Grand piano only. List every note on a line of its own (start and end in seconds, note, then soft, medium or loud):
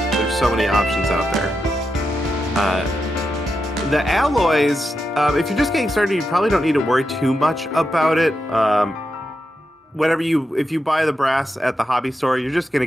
0.00 0.39 C3 medium
0.00 0.12 F4 loud
0.00 0.12 A4 medium
0.00 0.12 C5 loud
0.00 0.76 D5 medium
0.12 0.36 F4 medium
0.12 0.36 A4 medium
0.12 0.36 C5 medium
0.42 0.66 F4 medium
0.42 0.66 A4 medium
0.42 0.66 C5 medium
0.72 1.60 C3 medium
0.72 0.96 E4 medium
0.72 0.96 G4 medium
0.72 0.97 C5 loud
1.03 1.27 E4 medium
1.03 1.27 G4 medium
1.03 1.28 A#4 medium
1.34 1.57 E4 medium
1.34 1.57 G4 medium
1.34 1.58 C5 medium
1.63 1.87 E4 medium
1.63 1.88 G4 medium
1.63 1.88 C5 medium
1.94 2.82 D3 medium
1.94 2.18 D4 loud
1.94 2.18 F4 medium
1.94 2.18 A4 medium
1.94 2.18 E5 loud
2.23 2.48 D4 medium
2.23 2.48 F4 medium
2.23 2.48 A4 medium
2.23 2.48 E5 medium
2.55 2.79 D4 medium
2.55 2.79 F4 medium
2.55 2.79 A4 medium
2.55 2.79 D5 medium
2.85 3.09 D4 medium
2.85 3.09 F4 medium
2.85 3.09 A4 medium
2.85 3.09 C5 medium
3.15 3.39 D4 loud
3.15 3.39 F4 medium
3.15 3.39 A4 medium
3.15 3.39 C5 loud
3.45 3.69 D4 medium
3.45 3.69 F4 medium
3.45 3.70 A4 medium
3.45 3.70 E5 medium
3.75 4.00 D4 medium
3.75 4.00 F4 medium
3.75 4.00 A4 medium
3.75 4.00 E5 medium
4.05 4.30 D4 medium
4.05 4.30 F4 medium
4.05 4.30 A4 medium
4.05 4.30 G5 medium
4.36 5.24 A#2 medium
4.36 4.60 D4 medium
4.36 4.61 F4 medium
4.36 4.61 A#4 medium
4.36 4.61 F5 loud
4.66 4.90 D4 medium
4.66 4.90 F4 medium
4.66 4.91 A#4 medium
4.66 4.90 F5 medium
4.97 5.21 D4 medium
4.97 5.21 F4 medium
4.97 5.21 A#4 medium
4.97 5.21 F5 medium
5.27 5.51 D4 medium
5.27 5.51 F4 medium
5.27 5.51 A#4 medium
5.27 5.51 F5 medium
5.57 5.81 D4 medium
5.57 5.82 F4 medium
5.57 5.82 A#4 medium
5.57 5.82 F5 loud
5.87 6.11 D4 medium
5.87 6.12 F4 medium
5.87 6.12 A#4 medium
5.87 6.12 F5 medium
6.17 6.42 D4 medium
6.17 6.42 F4 medium
6.17 6.42 A#4 medium
6.17 6.42 F5 medium
6.48 6.73 D4 medium
6.48 6.73 F4 medium
6.48 6.73 A#4 medium
6.48 6.73 F5 medium
6.79 7.67 C3 medium
6.79 7.03 C4 medium
6.79 7.03 E4 medium
6.79 7.03 G4 medium
6.79 7.03 E5 loud
7.09 7.33 C4 medium
7.09 7.33 E4 medium
7.09 7.34 G4 medium
7.09 7.34 E5 medium
7.40 7.64 C4 medium
7.40 7.64 E4 medium
7.40 7.64 G4 medium
7.40 7.65 E5 medium
7.70 7.95 C4 medium
7.70 7.95 E4 medium
7.70 7.95 G4 medium
7.70 7.95 A4 medium
8.01 8.25 C4 medium
8.01 8.26 E4 medium
8.01 8.26 G4 medium
8.01 8.26 E5 loud
8.81 8.95 G5 soft
8.81 8.95 C6 medium
8.95 9.13 A5 soft
8.95 9.12 D6 medium
9.13 9.44 A#5 soft
9.13 9.44 E6 medium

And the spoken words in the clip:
There's so many options out there. Uh, the alloys, um, if you're just getting started, you probably don't need to worry too much about it. Um, whatever you, if you buy the brass at the hobby store, you're just going to